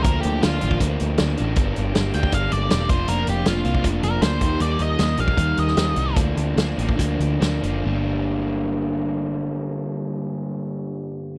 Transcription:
<<
  \new Staff \with { instrumentName = "Lead electric guitar" } { \time 4/4 \key g \minor \tempo 4 = 155 bes'8 g'8 f'4 r2 | r4. g''8 f''8 d''8 d''8 c''8 | bes'8 g'8 f'4 r8 bes'8 c''4 | d''8 ees''4 f''4 ees''4. |
r1 | r1 | r1 | }
  \new Staff \with { instrumentName = "Overdriven electric guitar" } { \time 4/4 \key g \minor <d f bes d'>4 <d f bes d'>8 <d f bes d'>8 <d f bes d'>4 <d f bes d'>8 <d f bes d'>8 | <g, d g bes d'>4 <g, d g bes d'>8 <g, d g bes d'>8 <g, d g bes d'>4 <g, d g bes d'>8 <f bes d' f'>8 | <f bes d' f'>4 <f bes d' f'>8 <f bes d' f'>8 <f bes d' f'>4 <f bes d' f'>8 <ees g bes ees'>8 | <ees g bes ees'>4 <ees g bes ees'>8 <ees g bes ees'>8 <ees g bes ees'>4 <ees g bes ees'>8 <ees g bes ees'>8 |
<d f bes d'>4 <d f bes d'>8 <d f bes d'>8 <d f bes d'>4 <d f bes d'>8 <d f bes d'>8 | <g, d g bes d'>1~ | <g, d g bes d'>1 | }
  \new Staff \with { instrumentName = "Picked electric bass" } { \clef bass \time 4/4 \key g \minor d,8 d,8 d,8 a,,8 d,8 d,8 d,8 a,,8 | g,,8 g,,8 g,,8 d,8 g,,8 g,,8 e,,8 f,,8 | f,,8 f,,8 f,,8 c,8 f,,8 f,,8 d,8 ees,8 | ees,8 ees,8 ees,8 bes,,8 ees,8 ees,8 ees,8 c,8 |
d,8 d,8 d,8 a,,8 d,8 d,8 d,8 fis,,8 | g,,1~ | g,,1 | }
  \new DrumStaff \with { instrumentName = "Drums" } \drummode { \time 4/4 <hh bd>8 hh8 <hh sn>8 hh16 bd16 <hh bd>8 hh8 <hh sn>8 hh8 | <hh bd>8 hh8 <hh sn>8 hh16 bd16 <hh bd>8 hh8 <hh sn>8 <hh bd>8 | hh8 hh8 <hh sn>8 hh16 bd16 <hh bd>8 hh8 <hh sn>8 <hh bd>8 | hh8 hh8 <hh sn>8 hh16 bd16 <hh bd>8 hh16 sn16 <hh sn>8 hh8 |
<hh bd>8 hh8 <hh sn>8 hh16 bd16 <hh bd>8 hh8 <hh sn>8 hh8 | r4 r4 r4 r4 | r4 r4 r4 r4 | }
>>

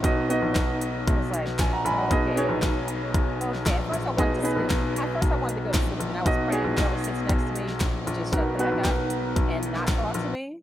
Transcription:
<<
  \new Staff \with { instrumentName = "Upright piano" } { \time 4/4 \key b \major \tempo 4 = 116 << { r2. gis''16 <fis'' ais''>16 <gis'' b''>16 <dis'' fis''>16~ | <dis'' fis''>16 r2. r8. | r1 | r1 |
r1 | } \\ { <b dis' fis' dis''>8 <b dis' fis' dis''>4. r2 | <b dis' gis' dis''>8 <b dis' gis' cis''>4. r2 | <b dis' gis' dis''>8 <b dis' gis' b'>4. r2 | <b dis' fis' dis''>8 <b dis' fis' gis'>4. r2 |
<b dis' fis' ais'>8 <b dis' fis' b'>4. r2 | } >> }
  \new Staff \with { instrumentName = "Upright piano" } { \clef bass \time 4/4 \key b \major r1 | b,4. r2 r8 | b,4. r2 r8 | r1 |
r1 | }
  \new Staff \with { instrumentName = "Grand piano" } { \clef bass \time 4/4 \key b \major b,,8. ais,,16 b,,4 b,,4 ais,,8 ais,,8 | b,,8. ais,,16 b,,4 b,,4 ais,,8 ais,,8 | b,,8. ais,,16 b,,4 b,,4 ais,,8 ais,,8 | b,,8. ais,,16 b,,4 b,,4 ais,,8 ais,,8 |
b,,8. ais,,16 b,,4 b,,4 ais,,8 ais,,8 | }
  \new DrumStaff \with { instrumentName = "Drums" } \drummode { \time 4/4 <hh bd>8 hh8 <hc hh bd sn>8 hh8 <hh bd>8 hh16 sn16 <hc hh bd sn>8 hh8 | <hh bd>8 hh8 <hc hh bd sn>8 hh8 <hh bd>8 hh16 sn16 <hc hh bd sn>8 hh8 | <hh bd>8 hh8 <hc hh bd sn>8 hh8 <hh bd>8 hh8 <hc hh bd sn>8 hh8 | <hh bd>8 hh8 <hc hh bd sn>8 hh8 <hh bd>8 hh16 sn16 <hc hh bd sn>8 hh8 |
<hh bd>8 hh8 <hc hh bd sn>8 hh8 <hh bd>8 hh16 sn16 <hc hh bd sn>8 hh8 | }
>>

